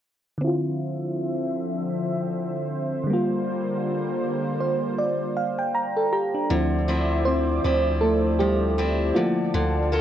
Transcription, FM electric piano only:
0.38 3.02 D3 medium
0.38 3.04 C4 medium
0.44 3.05 E4 medium
0.44 3.07 F4 medium
3.04 6.06 D3 medium
3.04 6.07 G3 medium
3.10 6.09 A#3 medium
3.10 5.73 F4 medium
4.60 4.96 C5 medium
4.98 5.34 D5 medium
5.37 5.57 F5 medium
5.59 5.73 G5 medium
5.75 6.10 A#5 medium
5.97 6.12 A4 medium
6.13 6.33 G4 medium
6.13 6.48 A#5 medium
6.34 6.70 D4 medium
6.50 7.03 F3 medium
6.50 7.03 C4 soft
6.50 7.03 E4 medium
7.25 7.99 C4 medium
7.25 8.04 C5 loud
8.01 8.38 A3 medium
8.01 8.41 A4 medium
8.39 9.13 G3 medium
8.39 9.18 G4 medium
9.15 10.00 F3 medium
9.15 10.00 A3 medium
9.15 10.00 A#3 soft
9.15 9.17 F4 medium
9.15 10.00 F4 medium

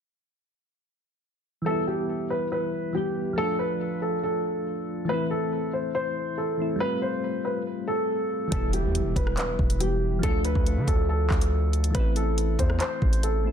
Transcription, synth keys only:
1.62 2.90 E3 medium
1.62 2.91 G3 medium
1.68 2.93 B3 medium
1.68 2.94 E4 medium
2.93 3.37 E3 soft
2.93 3.37 G3 soft
2.93 3.38 B3 soft
2.97 3.39 G4 medium
3.33 5.03 F3 medium
3.33 5.05 A3 medium
3.39 5.06 D4 medium
3.39 5.08 F4 medium
5.05 6.54 E3 medium
5.05 6.55 A3 medium
5.11 6.57 C4 medium
5.11 6.58 E4 medium
6.57 6.80 E3 soft
6.57 6.78 A3 soft
6.57 6.81 C4 soft
6.62 6.82 E4 medium
6.76 8.46 G3 medium
6.76 8.48 A3 medium
6.82 8.49 C4 medium
6.82 8.51 F4 medium
8.47 9.76 E3 medium
8.47 9.77 G3 medium
8.53 9.79 B3 medium
8.53 9.80 E4 medium
9.79 10.22 E3 soft
9.79 10.23 G3 soft
9.79 10.24 B3 soft
9.83 10.25 G4 medium
10.19 11.89 F3 medium
10.19 11.91 A3 medium
10.25 11.92 D4 medium
10.25 11.94 F4 medium
11.91 13.40 E3 medium
11.91 13.41 A3 medium
11.96 13.43 C4 medium
11.96 13.44 E4 medium
13.43 13.52 E3 medium
13.43 13.52 A3 soft
13.43 13.52 C4 soft
13.47 13.52 E4 medium

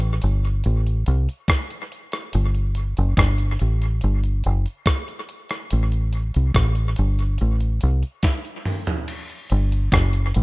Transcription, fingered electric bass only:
0.00 0.18 A1 medium
0.24 0.62 G1 medium
0.66 1.04 A1 medium
1.08 1.27 C2 medium
2.35 2.94 G1 medium
2.98 3.17 F#1 medium
3.18 3.56 G1 medium
3.61 3.99 A1 medium
4.04 4.42 G1 medium
4.46 4.65 F#1 medium
5.73 6.31 A1 loud
6.36 6.54 C2 medium
6.55 6.94 A1 medium
6.99 7.37 G1 medium
7.41 7.79 A1 loud
7.83 8.02 C2 medium
9.52 9.90 G1 loud
9.93 10.31 F#1 medium
10.36 10.43 A1 loud

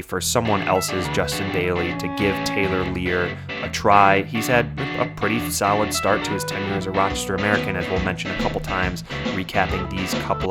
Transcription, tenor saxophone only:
0.75 0.90 E5 medium
0.89 1.03 D5 medium
1.04 1.50 B4 medium
1.49 1.62 G4 medium
1.62 1.76 E4 medium
1.76 1.91 B3 medium
1.90 3.16 C#4 loud
5.94 6.08 E5 medium
6.08 6.21 D5 medium
6.22 6.68 B4 medium
6.66 6.80 G4 medium
6.81 6.97 E4 medium
6.96 7.10 B3 medium
7.10 8.36 B3 medium
9.71 9.86 A4 medium
9.84 10.02 E4 medium
10.00 10.13 B3 medium
10.14 10.31 E4 medium
10.29 10.44 A4 medium
10.42 10.46 E4 medium

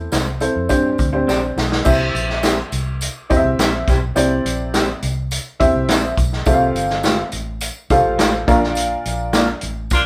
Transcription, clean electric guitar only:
0.12 0.23 C4 medium
0.12 0.23 E4 medium
0.12 0.23 A4 medium
0.12 0.23 C5 medium
1.27 1.38 C4 medium
1.27 1.39 D4 medium
1.27 1.39 G4 medium
1.27 1.39 C5 medium
2.43 2.54 C4 medium
2.43 2.54 E4 medium
2.43 2.54 G4 medium
2.43 2.55 C5 medium
3.60 3.70 C4 medium
3.60 3.70 E4 medium
3.60 3.70 G4 medium
3.60 3.70 C5 medium
3.88 3.96 C4 medium
3.88 3.97 E4 medium
3.88 3.97 G4 medium
3.88 3.97 C5 medium
4.74 4.85 C4 medium
4.74 4.85 E4 medium
4.74 4.85 G4 loud
4.74 4.85 C5 medium
5.89 6.00 C4 medium
5.89 6.00 E4 loud
5.89 6.00 G4 medium
5.89 6.00 C5 loud
7.04 7.15 A3 medium
7.04 7.15 F4 medium
7.04 7.15 G4 medium
7.04 7.16 C5 medium
8.18 8.30 A3 medium
8.18 8.30 F4 medium
8.18 8.30 G4 medium
8.18 8.30 C5 medium
8.47 8.56 A#3 medium
8.47 8.57 D4 medium
8.47 8.57 F4 medium
8.47 8.57 A#4 medium
9.33 9.45 A#3 loud
9.33 9.45 D4 loud
9.33 9.45 F4 loud
9.33 9.45 A#4 loud

